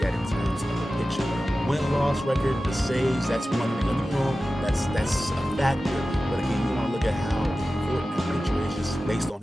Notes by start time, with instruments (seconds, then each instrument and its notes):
Already playing: clean electric guitar F4, lead electric guitar A#4
0.03 fingered electric bass A#1, clean electric guitar A#2 G#3, overdriven electric guitar A#2, kick, open hi-hat
0.32 fingered electric bass A#1, clean electric guitar F3 G#3, overdriven electric guitar F3, lead electric guitar C#5, kick
0.46 kick
0.60 fingered electric bass A#1, clean electric guitar G#3, overdriven electric guitar G#3, lead electric guitar C#5, open hi-hat
0.75 snare
0.90 fingered electric bass A#1, clean electric guitar F3 C#4, overdriven electric guitar C#4, lead electric guitar C5
1.19 fingered electric bass A#1, clean electric guitar A#2 F4, overdriven electric guitar G#3, lead electric guitar A#4, snare, open hi-hat
1.48 fingered electric bass A#1, clean electric guitar F3 G#3, overdriven electric guitar C#4, kick
1.77 fingered electric bass F1, overdriven electric guitar F3, clean electric guitar G#3 C#4, lead electric guitar C5, open hi-hat
2.07 overdriven electric guitar A#2, clean electric guitar G#3 C#4, lead electric guitar C5
2.20 lead electric guitar C#5
2.35 fingered electric bass A#1, overdriven electric guitar A#2, clean electric guitar A#2 G#3, kick, open hi-hat
2.65 fingered electric bass A#1, clean electric guitar F3 G#3, overdriven electric guitar F3, lead electric guitar F5, kick
2.79 kick
2.94 fingered electric bass A#1, clean electric guitar G#3, overdriven electric guitar G#3, lead electric guitar F5, open hi-hat
3.22 clean electric guitar F3 C#4, overdriven electric guitar C#4, lead electric guitar D#5
3.52 clean electric guitar A#2 F4, fingered electric bass A#2, overdriven electric guitar G#3, lead electric guitar C#5, snare, open hi-hat
3.81 fingered electric bass A#1, clean electric guitar F3 G#3, overdriven electric guitar C#4, kick
4.10 fingered electric bass A#1, overdriven electric guitar F3, clean electric guitar G#3 C#4, lead electric guitar G4, open hi-hat
4.39 fingered electric bass G1, overdriven electric guitar A#2, clean electric guitar G#3 C#4, lead electric guitar G#4
4.68 fingered electric bass F1, clean electric guitar F2 D#3, overdriven electric guitar F2, kick, open hi-hat
4.97 fingered electric bass F1, clean electric guitar D#3, overdriven electric guitar D#3, lead electric guitar C5, kick
5.12 kick
5.26 fingered electric bass F1, clean electric guitar G#3, overdriven electric guitar G#3, open hi-hat
5.55 fingered electric bass F1, clean electric guitar D#3 C4, overdriven electric guitar C4, lead electric guitar A#4
5.85 fingered electric bass F1, clean electric guitar C3 F4, overdriven electric guitar G#3, lead electric guitar G#4, snare, open hi-hat
6.14 fingered electric bass F1, clean electric guitar D#3 G#3, overdriven electric guitar C4, kick
6.42 fingered electric bass C2, overdriven electric guitar D#3, clean electric guitar D#3 C4, open hi-hat
6.73 overdriven electric guitar C3, clean electric guitar G#3 C4
7.01 fingered electric bass F1, overdriven electric guitar F2, clean electric guitar F2 D#3, kick, open hi-hat
7.30 fingered electric bass F1, overdriven electric guitar D#3, clean electric guitar D#3, kick
7.45 kick
7.59 fingered electric bass F1, overdriven electric guitar G#3, clean electric guitar G#3, open hi-hat
7.89 clean electric guitar D#3 C4, overdriven electric guitar C4
8.18 fingered electric bass F2, clean electric guitar C3 F4, overdriven electric guitar G#3, snare, open hi-hat
8.47 fingered electric bass F1, clean electric guitar D#3 G#3, overdriven electric guitar C4, kick
8.76 fingered electric bass F1, clean electric guitar D#3 C4, overdriven electric guitar D#3, open hi-hat
9.05 fingered electric bass A#1, overdriven electric guitar C3, clean electric guitar G#3 C4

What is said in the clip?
at in terms of a pitcher. Win loss record, the saves, that's one thing. Don't get me wrong, that's that's a factor. But again, you want to look at how important that pitcher is just based on